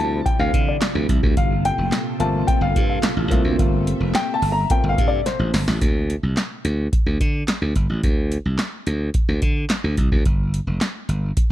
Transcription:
Already playing: D2 C3 F3 G3 C4 E4 A5
0.26 G5, kick, closed hi-hat
0.39 D2 F5
0.54 D3, kick, closed hi-hat
0.69 D5
0.81 snare, clap, closed hi-hat
0.95 D2
1.09 C2, kick, closed hi-hat
1.23 D2, kick
1.37 G1 A#2 C3 F4 A4 F5, kick, closed hi-hat
1.65 G5, closed hi-hat
1.78 F1
1.92 snare, clap, closed hi-hat
2.20 G1 A3 A#3 C4 F4 A5, closed hi-hat
2.47 G5, kick, closed hi-hat
2.61 G1 F5
2.76 G2, kick, closed hi-hat
2.90 F5
3.03 snare, clap, closed hi-hat
3.17 A1
3.30 C2 A3 A#3 C4 F4, kick, closed hi-hat
3.44 D2
3.58 G1 A3 A#3 C4 F4 E5, kick, closed hi-hat
3.87 closed hi-hat
4.00 F1
4.15 G5, snare, clap, closed hi-hat
4.34 A5
4.42 G1, open hi-hat
4.52 A#5
4.70 A3 A#3 C4 F4 G5, kick, closed hi-hat
4.84 G1
4.89 F5
4.98 G2, kick, closed hi-hat
5.08 D5
5.26 C5, snare, closed hi-hat
5.39 A1
5.54 G1, snare, open hi-hat
5.68 A1, snare
5.81 D2, kick, closed hi-hat
6.10 closed hi-hat
6.23 C2
6.37 snare, clap, closed hi-hat
6.65 D2, closed hi-hat
6.93 kick, closed hi-hat
7.06 D2
7.20 D3, kick, closed hi-hat
7.48 snare, clap, closed hi-hat
7.62 D2
7.75 G1, kick, closed hi-hat
7.89 A1
8.03 D2, kick, closed hi-hat
8.32 closed hi-hat
8.45 C2
8.59 snare, clap, closed hi-hat
8.87 D2, closed hi-hat
9.14 kick, closed hi-hat
9.29 D2
9.42 D3, kick, closed hi-hat
9.70 snare, clap, closed hi-hat
9.84 D2
9.97 C2, kick, closed hi-hat
10.12 D2, kick
10.26 G1, kick, closed hi-hat
10.54 closed hi-hat
10.67 F1
10.81 snare, clap, closed hi-hat
11.09 G1, closed hi-hat
11.37 kick, closed hi-hat

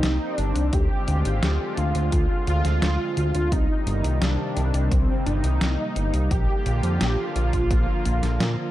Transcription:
Already playing: D#3 A#3 C4 D#4 G4
0.03 C2, snare, closed hi-hat
0.35 G1 D4, closed hi-hat
0.55 C2, closed hi-hat
0.73 D2 D3 G#3 F4 G4, kick, closed hi-hat
1.08 D2, closed hi-hat
1.25 G#1, closed hi-hat
1.43 D2, snare, closed hi-hat
1.77 D2 F4, closed hi-hat
1.95 D2, closed hi-hat
2.12 D2, kick, closed hi-hat
2.47 D2 F4, closed hi-hat
2.65 D2, snare, closed hi-hat
2.82 D2, snare, closed hi-hat
3.17 D2, closed hi-hat
3.35 D2, closed hi-hat
3.52 C2 C3 D#3 G3 A#3 D#4, kick, closed hi-hat
3.87 G1, closed hi-hat
4.04 C2, closed hi-hat
4.21 C2 D4, snare, closed hi-hat
4.57 C2, closed hi-hat
4.74 C2, closed hi-hat
4.91 C2 C4, kick, closed hi-hat
5.26 G1 D#4, closed hi-hat
5.44 C2, closed hi-hat
5.61 C2, snare, closed hi-hat
5.96 G1, closed hi-hat
6.14 C2, closed hi-hat
6.31 A#1 D3 F3 F4 G4, kick, closed hi-hat
6.66 A#1, closed hi-hat
6.83 F2, closed hi-hat
7.01 A#1, snare, closed hi-hat
7.36 A#1 F4, closed hi-hat
7.53 A#1, kick, closed hi-hat
7.71 A#1, kick, closed hi-hat
8.05 A#1, closed hi-hat
8.23 A#1, snare, closed hi-hat
8.40 A#2, snare, closed hi-hat

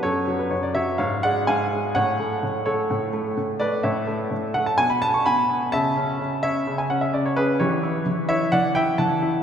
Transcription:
0.03 F#2 A4 C#5
0.28 F#3
0.39 B4
0.51 F#2 C#5
0.63 D5
0.75 F#3 C#5 E5
0.98 G#2 C#5 F5
1.23 G#3 D5 F#5
1.47 G#2 F5 G#5
1.72 G#3
1.95 A2 C#5 F#5
2.20 A3
2.43 A2
2.66 A3 A4 C#5
2.91 A2
3.13 A3
3.37 A2
3.60 A3 B4 D5
3.83 A2 C#5 E5
4.07 A3
4.31 A2
4.54 A3 F#5
4.66 A5
4.78 B2 G#5
4.90 B5
5.02 B3 A5
5.14 C#6
5.26 B2 G#5 B5
5.50 B3
5.72 C#3 E5 A5
5.96 C#4
6.20 C#3
6.43 C#4 C#5 E5
6.67 C#3
6.78 G#5
6.90 C#4 F#5
7.01 E5
7.14 C#3 D5
7.26 C#5
7.36 C#4 G#4 B4
7.60 E3 G4 C#5
7.83 E4
8.06 E3
8.29 E4 C#5 E5
8.52 E3 D5 F#5
8.75 E4 E5 G5
8.98 E3 F#5 A5
9.22 E4

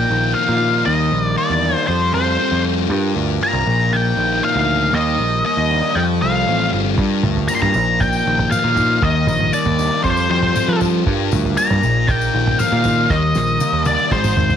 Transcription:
Already playing: A#2 F3 A#3 D#4 A#4 G5
0.10 A#1 D#3
0.34 F3 F5
0.49 A#2
0.61 D#3
0.85 D#2 D#3 G3 A#3 D#4 D#5
1.12 A#1
1.24 D5
1.37 A#3 D5
1.50 E2
1.63 D4
1.87 F2 F3 C4 F4 A4 C5
2.14 F2 G3 C5
2.39 C4
2.52 F2
2.64 G3
2.90 G2 D4 A#4
3.15 D2
3.41 A#3 A#5
3.53 C2
3.66 A#1 A#2 F3 A#3 D#4
3.91 A#3 G5
4.17 A#1 D#3
4.43 F3 F5
4.56 D2
4.68 D#3
4.93 D#2 D#3 G3 A#3 D#5
5.19 A#1
5.45 A#3 D#5
5.57 D#2
5.70 D4
5.95 F2 F3 C4 F4 A4 G5
6.22 C2 G3 F5
6.48 A1 C4
6.73 G1 G3
6.98 G2 D4 A#4, kick, floor tom
7.23 D2, floor tom, mid tom
7.37 floor tom
7.48 A#3 A#5, tambourine
7.55 C6
7.62 G2 A#5, floor tom
7.74 A#1 A#2 F3 A#3 D#4, tambourine
8.00 A#3 G5, kick, floor tom, tambourine
8.13 tambourine
8.26 A#1 D#3
8.39 floor tom
8.51 F3 F5, mid tom, tambourine
8.64 A#2
8.77 D#3, floor tom, tambourine
9.02 D#2 D#3 G3 A#3 D#5, kick, floor tom
9.27 A#1, floor tom, mid tom, tambourine
9.40 floor tom
9.53 A#3 D5, tambourine
9.66 D#2, floor tom
9.79 D4, tambourine
10.04 F2 F3 G3 C4 F4 A4 C5, kick, floor tom, tambourine
10.17 tambourine
10.29 F2 G3 C5
10.43 floor tom
10.55 C4, mid tom, tambourine
10.68 F3
10.80 G3, floor tom, tambourine
11.05 G2 D4 A#4, kick, floor tom
11.32 D2, floor tom, mid tom, tambourine
11.45 floor tom
11.57 A#3 A#5, tambourine
11.71 G2, floor tom
11.82 A#1 A#2 F3 A#3 D#4, tambourine
12.08 A#3 G5, kick, floor tom, tambourine
12.21 tambourine
12.33 A#1 D#3
12.47 floor tom
12.59 F3 F5, mid tom, tambourine
12.72 A#2
12.84 D#3, floor tom, tambourine
13.10 D#2 D#3 G3 A#3 D#4 D#5, kick, snare, tambourine
13.35 A#1, snare, tambourine
13.47 tambourine
13.60 A#3, high tom, tambourine
13.73 D#2
13.85 D4 D5, high tom, tambourine
13.99 tambourine
14.11 G#1 G#2 G#3 C4 C5, kick, mid tom, tambourine
14.24 mid tom, tambourine
14.36 G#1 D#3, mid tom, tambourine
14.50 mid tom, tambourine

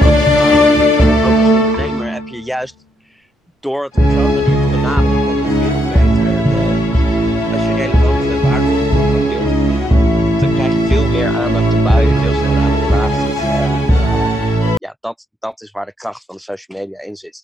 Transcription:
Already playing: F4
0.00 D2 A3 D4 A4 D5, taiko
0.26 D2, taiko mid
0.52 D2
0.77 D2
0.99 D2 A3 A4, taiko
1.26 D2
1.74 D2, taiko rim
3.96 C#2 C#3 E3 C#4 E4 G#4 C#5 E5 G#5, taiko
4.20 E3 C#4
4.46 C#2 C#3 E3 C#4 D#5, taiko mid
4.70 E3 C#4 A4 A5
4.94 C#2 C#3 E3 C#4 G#4 C#5 G#5, taiko
5.21 E3 C#4
5.45 C#2 C#3 E3 C#4 D#4 D#5 F#5
5.71 E3 C#4 E4 E5
5.81 F#4 F#5
5.94 A1 A2 E3 C#4 E4 A4 E5, taiko
6.21 E3 C#4
6.44 A1 A2 E3 C#4 C#5, taiko mid
6.69 E3 C#4
6.93 A1 A2 E3 C#4 E4 A4 E5, taiko
7.21 E3 C#4
7.43 A1 A2 E3 C#4 C#5
7.70 E3 C#4
7.92 C#2 C#3 E3 C#4 G#4 E5 G#5, taiko
8.19 E3 C#4
8.43 C#2 C#3 E3 C#4, taiko mid
8.68 E3 C#4 A4 A5
8.90 C#2 C#3 E3 C#4 G#4 G#5, taiko
9.16 E3 C#4
9.40 C#2 C#3 E3 C#4 D#4 D#5
9.44 D#5
9.66 E3 C#4 E4 E5
9.79 F#4 F#5
9.89 A1 A2 E3 C#4 E4 A4 C#5 E5, taiko
10.16 E3 C#4
10.41 A1 A2 E3 C#4 E5, taiko mid
10.66 E3 C#4
10.90 A1 A2 E3 C#4 E4 E5, taiko
11.16 E3 C#4
11.40 A1 A2 E3 C#4 C#5
11.66 E3 C#4
11.88 C#2 C#3 E3 C#4 G#4 E5 G#5, taiko
12.16 E3 C#4
12.39 C#2 C#3 E3 C#4
12.64 E3 C#4 A4 A5
12.89 C#2 C#3 E3 C#4 G#4 G#5, taiko
13.16 E3 C#4
13.39 C#2 C#3 E3 C#4 E4 E5
13.63 E3 C#4 F#4 F#5
13.77 G#4 G#5
13.87 A1 A2 E3 C#4 A4 A5, taiko
13.91 F#5
14.15 E3 C#4
14.39 A1 A2 E3 C#4 E5
14.63 E3 C#4 B4 B5

